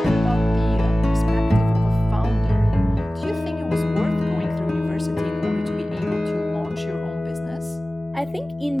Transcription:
0.04 upright bass A1, steel-string acoustic guitar A2 E3 C#4 E4 A4
0.30 steel-string acoustic guitar E4
0.78 steel-string acoustic guitar E3 A4
1.03 steel-string acoustic guitar C#4
1.28 steel-string acoustic guitar E4
1.50 upright bass A1, steel-string acoustic guitar A2
1.75 steel-string acoustic guitar E4
2.24 steel-string acoustic guitar E3 A4
2.49 steel-string acoustic guitar G#2
2.73 steel-string acoustic guitar F#2
2.97 steel-string acoustic guitar E2
3.23 steel-string acoustic guitar D#4
3.71 steel-string acoustic guitar E3 G#4
3.96 steel-string acoustic guitar G#3
4.21 steel-string acoustic guitar D#4
4.43 steel-string acoustic guitar E2
4.69 steel-string acoustic guitar D#4
5.17 steel-string acoustic guitar E3 G#4
5.43 steel-string acoustic guitar G#3
5.67 steel-string acoustic guitar D#4
5.91 steel-string acoustic guitar E2
5.97 steel-string acoustic guitar E3
6.02 steel-string acoustic guitar G#3
6.07 steel-string acoustic guitar D#4
6.12 steel-string acoustic guitar G#4
6.65 steel-string acoustic guitar G#4
6.71 steel-string acoustic guitar B4
6.77 steel-string acoustic guitar E5

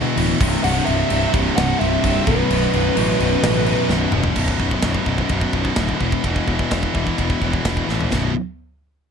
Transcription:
Already playing: distorted electric guitar E2 B2 E3
0.16 picked electric bass D1, distorted electric guitar E2 B2 E3, crash
0.40 picked electric bass C1, distorted electric guitar C2 G2 C3, kick, crash
0.63 picked electric bass C1, distorted electric guitar C2 G2 C3, lead electric guitar F#5, crash
0.86 picked electric bass C1, distorted electric guitar C2 G2 C3, lead electric guitar E5, crash
1.10 picked electric bass C1, distorted electric guitar C2 G2 C3, crash
1.33 picked electric bass C1, distorted electric guitar C2 G2 C3, kick, crash
1.56 picked electric bass C1, distorted electric guitar C2 G2 C3, lead electric guitar F#5, snare, crash
1.80 picked electric bass C1, distorted electric guitar C2 G2 C3, lead electric guitar E5, crash
2.03 picked electric bass C1, distorted electric guitar C2 G2 C3, kick, crash
2.26 picked electric bass B0, distorted electric guitar B1 F#2 B2, lead electric guitar B4, kick, crash
2.50 picked electric bass B0, distorted electric guitar B1 F#2 B2, crash
2.73 picked electric bass B0, distorted electric guitar B1 F#2 B2, crash
2.96 picked electric bass A1, distorted electric guitar B1 F#2 B2, crash
3.19 picked electric bass B0, distorted electric guitar B1 F#2 B2, crash
3.43 picked electric bass A1, distorted electric guitar B1 F#2 B2, snare, crash
3.65 distorted electric guitar B1 F#2 B2, crash
3.89 picked electric bass B0, distorted electric guitar B1 F#2 B2, snare
4.12 picked electric bass E1, distorted electric guitar B1 F#2 B2, mid tom
4.23 floor tom
4.36 picked electric bass B0, distorted electric guitar B1 F#2 B2, kick, crash
4.48 kick
4.59 picked electric bass B0, distorted electric guitar B1 F#2 B2, kick
4.71 kick
4.82 picked electric bass B0, distorted electric guitar B1 F#2 B2, kick, snare, ride bell
4.95 kick
5.06 picked electric bass B0, distorted electric guitar B1 F#2 B2, kick
5.18 kick
5.29 picked electric bass B0, distorted electric guitar B1 F#2 B2, kick, ride bell
5.41 kick
5.53 picked electric bass B0, distorted electric guitar B1 F#2 B2, kick
5.65 kick
5.76 picked electric bass D1, distorted electric guitar B1 F#2 B2, kick, snare, ride bell
5.89 kick
6.00 picked electric bass E1, distorted electric guitar E2 B2 E3, kick
6.12 kick
6.24 picked electric bass E1, distorted electric guitar E2 B2 E3, kick, ride bell
6.36 kick
6.47 picked electric bass E1, distorted electric guitar E2 B2 E3, kick
6.59 kick
6.70 picked electric bass E1, distorted electric guitar E2 B2 E3, kick, snare, ride bell
6.83 kick
6.93 picked electric bass E1, distorted electric guitar E2 B2 E3, kick
7.07 kick
7.17 picked electric bass E1, distorted electric guitar E2 B2 E3, kick, ride bell
7.30 kick
7.40 picked electric bass E1, distorted electric guitar E2 B2 E3, kick
7.53 kick
7.64 picked electric bass E1, distorted electric guitar E2 B2 E3, kick, snare, ride bell
7.77 kick
7.86 picked electric bass A1, distorted electric guitar E2 B2 E3, snare
8.01 floor tom
8.10 picked electric bass B0, distorted electric guitar B1 F#2 B2, kick, snare, ride bell

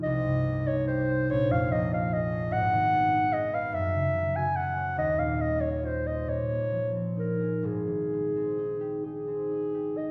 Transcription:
Already playing: harp C4 D#4
0.03 harp C2, clarinet D#5
0.26 harp G2
0.47 harp A#3
0.66 harp D#4, clarinet C#5
0.88 harp G4, clarinet C5
1.09 harp C5
1.30 harp A#1, clarinet C#5
1.49 harp F2, clarinet F5
1.70 harp A#3, clarinet D#5
1.91 harp F4, clarinet F5
2.10 harp G#4, clarinet D#5
2.32 harp C#5
2.51 harp G#1 G#2, clarinet F#5
2.73 harp D#3
2.92 harp B3
3.12 harp D#4
3.31 harp G#4, clarinet D#5
3.53 harp B4, clarinet F5
3.72 harp F#2, clarinet E5
3.93 harp C#3
4.14 harp F#3
4.36 harp F#4, clarinet G#5
4.56 harp A4, clarinet F#5
4.78 harp C#5
4.96 harp D#1 D#2, clarinet D#5
5.18 harp A#2, clarinet F5
5.39 harp G3, clarinet D#5
5.60 harp C#4, clarinet C#5
5.82 harp F4, clarinet C5
6.04 harp C5, clarinet D#5
6.27 harp A#2, clarinet C#5
6.50 harp A#3
6.72 harp F3
6.95 harp C4
7.16 harp D#4, clarinet A#4
7.40 harp G#4
7.63 harp G#1 G#2, clarinet G#4
7.87 harp D#3
8.14 harp G#3
8.36 harp C4
8.58 harp D#4
8.81 harp G4
9.04 harp D#4, clarinet G#4
9.27 harp C4
9.51 harp D#4
9.74 harp G4
9.97 harp D#4, clarinet D#5

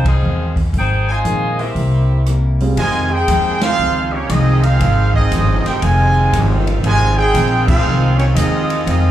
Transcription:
Already playing: upright bass C2, grand piano F3 A#3 D#4 G#4
0.05 saxophone section C4 F4 G#4 D#5, kick, ride
0.22 upright bass E2, steel-string acoustic guitar F2 D#3 G#3 C4
0.56 kick, open hi-hat
0.73 upright bass G#1, steel-string acoustic guitar F2 D#3 G#3 C4, kick, open hi-hat
0.78 saxophone section D#4 G#4 C5 G5
1.08 trumpet section F4 C5 D#5 G#5, saxophone section F4 C5 D#5 G#5
1.24 upright bass A#1, steel-string acoustic guitar F2 D#3 G#3 C4, grand piano F3 A#3 D#4 G#4, closed hi-hat
1.59 trombone section G3 A#3 E4, saxophone section C4 G4 A#4 E5, open hi-hat
1.75 upright bass C2, steel-string acoustic guitar C3 G3 A#3, kick, open hi-hat
1.79 steel-string acoustic guitar E4
2.26 steel-string acoustic guitar C3 G3 A#3 E4, cross-stick, closed hi-hat
2.60 grand piano G3 C4 F4 G#4, open hi-hat
2.76 upright bass F2, steel-string acoustic guitar F2 D#3 G#3, trombone section C3 D#3 G#3, saxophone section D#3 G#3 C4 F4, trumpet section F4 C5 D#5 G#5, kick, ride
2.81 steel-string acoustic guitar C4
3.11 trumpet section D#4 G#4 C5 G5, trombone section G#4
3.28 upright bass D#2, steel-string acoustic guitar F2 D#3 G#3 C4, kick, hi-hat pedal, ride
3.61 trombone section G#3 C4 F4, trumpet section D#4 G#4 C5 F5, snare, ride
3.79 upright bass C#2, steel-string acoustic guitar F2 D#3 G#3 C4
4.13 trumpet section A#3 D#4 G4 C#5, trombone section C#4
4.29 upright bass C2, steel-string acoustic guitar F2 D#3 G#3 C4, trombone section G#3 C4 D#4, trumpet section C4 F4 G#4 D#5, kick, hi-hat pedal, ride
4.63 trombone section G#3 C4 F4, trumpet section D#4 G#4 C5 F5, ride
4.80 upright bass G#1, steel-string acoustic guitar F2 D#3 G#3 C4, kick, ride
5.15 trombone section G#3 C4 D#4, trumpet section C4 F4 G#4 D#5, kick
5.31 upright bass G1, steel-string acoustic guitar F2 D#3 G#3 C4, kick, hi-hat pedal, ride
5.65 trumpet section D#4 G#4 C5 G5, trombone section G4, muted upright bass stroke, snare, ride
5.82 upright bass F1, steel-string acoustic guitar F2 D#3 G#3 C4, trombone section C3 D#3 G#3, trumpet section F4 C5 D#5 G#5, kick, ride
6.33 upright bass G1, steel-string acoustic guitar F2 D#3 G#3 C4, kick, hi-hat pedal, ride
6.67 ride
6.83 upright bass G#1, steel-string acoustic guitar F2 D#3 G#3 C4, trombone section C3 D#3 G#3, trumpet section F4 C5 D#5 G#5, kick, ride
7.16 trumpet section D#4 G#4 C5 G5, trombone section G#4
7.34 upright bass A#1, steel-string acoustic guitar F2 D#3 G#3 C4, kick, hi-hat pedal, ride
7.66 trombone section G#3 C4 F4, trumpet section D#4 G#4 C5 F5, kick, crash
7.85 upright bass C2, steel-string acoustic guitar F2 D#3 G#3 C4
8.16 trumpet section A#3 D#4 G4 C#5, trombone section C#4, ride
8.34 upright bass D#2, steel-string acoustic guitar F2 D#3 G#3 C4, trombone section G#3 C4 D#4, trumpet section C4 F4 G#4 D#5, kick, hi-hat pedal, ride
8.70 ride
8.85 upright bass F2, steel-string acoustic guitar F2 D#3, trombone section G#3 C4 D#4, trumpet section C4 F4 G#4 D#5, kick, ride
8.90 steel-string acoustic guitar G#3 C4

